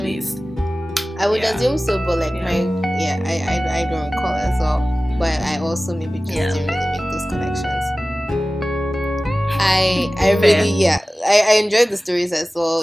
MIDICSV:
0, 0, Header, 1, 4, 480
1, 0, Start_track
1, 0, Tempo, 641711
1, 436, Time_signature, 6, 3, 24, 8
1, 8212, End_track
2, 0, Start_track
2, 0, Title_t, "Pedal steel guitar"
2, 0, Program_c, 0, 26
2, 1411, Note_on_c, 0, 76, 82
2, 2102, Note_off_c, 0, 76, 0
2, 2122, Note_on_c, 0, 78, 85
2, 2352, Note_off_c, 0, 78, 0
2, 2601, Note_on_c, 0, 78, 80
2, 3064, Note_off_c, 0, 78, 0
2, 3085, Note_on_c, 0, 78, 85
2, 4012, Note_off_c, 0, 78, 0
2, 5002, Note_on_c, 0, 78, 89
2, 5224, Note_off_c, 0, 78, 0
2, 5227, Note_on_c, 0, 76, 80
2, 5464, Note_off_c, 0, 76, 0
2, 5474, Note_on_c, 0, 66, 72
2, 5708, Note_off_c, 0, 66, 0
2, 5717, Note_on_c, 0, 78, 89
2, 5949, Note_off_c, 0, 78, 0
2, 5966, Note_on_c, 0, 76, 77
2, 6194, Note_off_c, 0, 76, 0
2, 6449, Note_on_c, 0, 73, 88
2, 6676, Note_off_c, 0, 73, 0
2, 6688, Note_on_c, 0, 73, 83
2, 6912, Note_off_c, 0, 73, 0
2, 6921, Note_on_c, 0, 73, 94
2, 8212, Note_off_c, 0, 73, 0
2, 8212, End_track
3, 0, Start_track
3, 0, Title_t, "Nylon-string guitar"
3, 0, Program_c, 1, 24
3, 0, Note_on_c, 1, 47, 70
3, 0, Note_on_c, 1, 55, 54
3, 0, Note_on_c, 1, 59, 51
3, 0, Note_on_c, 1, 62, 54
3, 0, Note_on_c, 1, 67, 66
3, 175, Note_off_c, 1, 59, 0
3, 184, Note_on_c, 1, 59, 52
3, 400, Note_off_c, 1, 55, 0
3, 401, Note_off_c, 1, 59, 0
3, 403, Note_off_c, 1, 62, 0
3, 417, Note_off_c, 1, 67, 0
3, 422, Note_on_c, 1, 52, 74
3, 427, Note_on_c, 1, 67, 64
3, 432, Note_off_c, 1, 47, 0
3, 657, Note_off_c, 1, 67, 0
3, 666, Note_on_c, 1, 67, 60
3, 908, Note_on_c, 1, 64, 57
3, 1142, Note_off_c, 1, 67, 0
3, 1148, Note_on_c, 1, 59, 59
3, 1151, Note_on_c, 1, 67, 59
3, 1626, Note_off_c, 1, 64, 0
3, 1635, Note_on_c, 1, 64, 53
3, 1843, Note_off_c, 1, 59, 0
3, 1845, Note_off_c, 1, 67, 0
3, 1847, Note_off_c, 1, 64, 0
3, 1869, Note_off_c, 1, 52, 0
3, 1869, Note_on_c, 1, 42, 71
3, 1873, Note_on_c, 1, 70, 69
3, 2123, Note_on_c, 1, 61, 52
3, 2371, Note_on_c, 1, 58, 54
3, 2596, Note_off_c, 1, 61, 0
3, 2600, Note_on_c, 1, 54, 57
3, 2605, Note_on_c, 1, 61, 53
3, 3080, Note_off_c, 1, 58, 0
3, 3089, Note_on_c, 1, 58, 51
3, 3286, Note_off_c, 1, 70, 0
3, 3294, Note_off_c, 1, 58, 0
3, 3312, Note_off_c, 1, 42, 0
3, 3318, Note_on_c, 1, 47, 68
3, 3320, Note_off_c, 1, 61, 0
3, 3320, Note_on_c, 1, 69, 65
3, 3569, Note_on_c, 1, 62, 57
3, 3807, Note_on_c, 1, 57, 57
3, 4033, Note_off_c, 1, 54, 0
3, 4034, Note_off_c, 1, 62, 0
3, 4036, Note_on_c, 1, 54, 58
3, 4043, Note_on_c, 1, 62, 56
3, 4508, Note_off_c, 1, 57, 0
3, 4517, Note_on_c, 1, 57, 55
3, 4727, Note_off_c, 1, 54, 0
3, 4729, Note_off_c, 1, 69, 0
3, 4730, Note_off_c, 1, 62, 0
3, 4748, Note_on_c, 1, 42, 72
3, 4754, Note_on_c, 1, 70, 67
3, 4757, Note_off_c, 1, 47, 0
3, 4757, Note_off_c, 1, 57, 0
3, 4997, Note_on_c, 1, 61, 61
3, 5239, Note_on_c, 1, 58, 58
3, 5467, Note_off_c, 1, 42, 0
3, 5470, Note_on_c, 1, 43, 60
3, 5706, Note_off_c, 1, 43, 0
3, 5709, Note_on_c, 1, 46, 62
3, 5952, Note_off_c, 1, 46, 0
3, 5961, Note_on_c, 1, 47, 57
3, 6166, Note_off_c, 1, 70, 0
3, 6169, Note_off_c, 1, 58, 0
3, 6191, Note_off_c, 1, 47, 0
3, 6194, Note_on_c, 1, 49, 75
3, 6203, Note_on_c, 1, 53, 60
3, 6206, Note_off_c, 1, 61, 0
3, 6206, Note_on_c, 1, 61, 65
3, 6211, Note_on_c, 1, 65, 64
3, 6220, Note_on_c, 1, 68, 74
3, 6444, Note_off_c, 1, 65, 0
3, 6454, Note_on_c, 1, 65, 61
3, 6680, Note_off_c, 1, 61, 0
3, 6683, Note_on_c, 1, 61, 60
3, 6899, Note_off_c, 1, 49, 0
3, 6908, Note_on_c, 1, 49, 65
3, 7144, Note_off_c, 1, 49, 0
3, 7147, Note_on_c, 1, 51, 66
3, 7384, Note_off_c, 1, 53, 0
3, 7392, Note_off_c, 1, 51, 0
3, 7393, Note_on_c, 1, 53, 65
3, 7617, Note_off_c, 1, 65, 0
3, 7620, Note_off_c, 1, 68, 0
3, 7631, Note_on_c, 1, 42, 77
3, 7634, Note_on_c, 1, 70, 72
3, 7635, Note_off_c, 1, 53, 0
3, 7884, Note_off_c, 1, 61, 0
3, 7884, Note_on_c, 1, 61, 62
3, 8109, Note_on_c, 1, 58, 58
3, 8212, Note_off_c, 1, 42, 0
3, 8212, Note_off_c, 1, 58, 0
3, 8212, Note_off_c, 1, 61, 0
3, 8212, Note_off_c, 1, 70, 0
3, 8212, End_track
4, 0, Start_track
4, 0, Title_t, "Upright bass"
4, 0, Program_c, 2, 32
4, 0, Note_on_c, 2, 38, 84
4, 405, Note_off_c, 2, 38, 0
4, 435, Note_on_c, 2, 40, 91
4, 1126, Note_off_c, 2, 40, 0
4, 1164, Note_on_c, 2, 35, 79
4, 1850, Note_off_c, 2, 35, 0
4, 1878, Note_on_c, 2, 42, 95
4, 2567, Note_off_c, 2, 42, 0
4, 2601, Note_on_c, 2, 37, 78
4, 3288, Note_off_c, 2, 37, 0
4, 3318, Note_on_c, 2, 35, 88
4, 4007, Note_off_c, 2, 35, 0
4, 4038, Note_on_c, 2, 42, 87
4, 4727, Note_off_c, 2, 42, 0
4, 4755, Note_on_c, 2, 30, 93
4, 5445, Note_off_c, 2, 30, 0
4, 5474, Note_on_c, 2, 37, 86
4, 6165, Note_off_c, 2, 37, 0
4, 6201, Note_on_c, 2, 37, 95
4, 6889, Note_off_c, 2, 37, 0
4, 6920, Note_on_c, 2, 32, 94
4, 7609, Note_off_c, 2, 32, 0
4, 7636, Note_on_c, 2, 42, 103
4, 8212, Note_off_c, 2, 42, 0
4, 8212, End_track
0, 0, End_of_file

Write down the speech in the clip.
placed. I would Yeah. assume so, but like Yeah. my yeah, I, I I don't recall as well. But I also maybe just Yeah. didn't really make those connections. I I really yeah I, I enjoyed the stories as well.